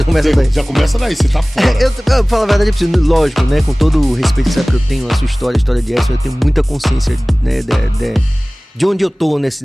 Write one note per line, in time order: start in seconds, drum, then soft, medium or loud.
0.01 closed hi-hat medium
0.12 kick medium
0.12 open hi-hat medium
0.12 ride medium
0.23 closed hi-hat medium
0.33 kick loud
0.33 closed hi-hat medium
0.33 ride medium
0.44 closed hi-hat medium
0.55 open hi-hat loud
0.55 ride medium
0.66 closed hi-hat medium
0.77 kick loud
0.77 clap loud
0.77 closed hi-hat medium
0.77 ride medium
0.88 closed hi-hat medium
0.99 open hi-hat medium
0.99 ride medium
1.09 closed hi-hat medium
1.20 kick loud
1.20 closed hi-hat medium
1.20 ride medium
1.31 closed hi-hat medium
1.42 open hi-hat loud
1.42 ride medium
1.53 closed hi-hat medium
1.64 kick loud
1.64 clap loud
1.64 closed hi-hat medium
1.64 ride medium
1.75 closed hi-hat medium
1.86 open hi-hat medium
1.86 ride medium
1.96 closed hi-hat medium
2.07 kick loud
2.07 closed hi-hat medium
2.07 ride medium
2.18 closed hi-hat medium
2.29 open hi-hat loud
2.29 ride medium
2.40 closed hi-hat medium
2.51 kick loud
2.51 clap loud
2.51 closed hi-hat medium
2.51 ride medium
2.62 closed hi-hat medium
2.72 open hi-hat medium
2.72 ride medium
2.83 closed hi-hat medium
2.94 kick loud
2.94 closed hi-hat medium
2.94 ride medium
3.05 closed hi-hat medium
3.16 open hi-hat loud
3.16 ride medium
3.27 closed hi-hat medium
3.38 kick loud
3.38 clap loud
3.38 closed hi-hat medium
3.38 ride medium
3.49 closed hi-hat medium
3.59 kick medium
3.59 open hi-hat medium
3.59 ride medium
3.70 closed hi-hat medium
3.81 kick loud
3.81 closed hi-hat medium
3.81 ride medium
3.92 clap soft
3.92 closed hi-hat medium
4.03 open hi-hat loud
4.03 ride medium
4.14 closed hi-hat medium
4.25 kick loud
4.25 clap loud
4.25 closed hi-hat medium
4.25 ride medium
4.35 closed hi-hat medium
4.46 snare medium
4.46 open hi-hat medium
4.46 ride medium
4.57 snare loud
4.57 closed hi-hat medium
4.68 kick loud
4.68 closed hi-hat medium
4.68 crash medium
4.90 open hi-hat loud
5.01 closed hi-hat medium
5.11 kick loud
5.11 clap loud
5.11 closed hi-hat medium
5.33 open hi-hat medium
5.44 closed hi-hat medium
5.55 kick loud
5.55 closed hi-hat medium
5.77 open hi-hat loud
5.88 closed hi-hat medium
5.98 kick loud
5.98 clap loud
5.98 closed hi-hat medium
6.20 open hi-hat medium
6.31 closed hi-hat medium
6.42 kick loud
6.42 closed hi-hat medium
6.64 open hi-hat loud
6.75 closed hi-hat medium
6.85 kick loud
6.85 clap loud
6.85 closed hi-hat medium
7.07 kick medium
7.07 open hi-hat medium
7.18 closed hi-hat medium
7.29 kick loud
7.29 closed hi-hat medium
7.51 open hi-hat loud
7.62 closed hi-hat medium
7.72 kick loud
7.72 clap loud
7.72 closed hi-hat medium
7.94 open hi-hat medium
8.05 closed hi-hat medium
8.16 kick loud
8.16 crash medium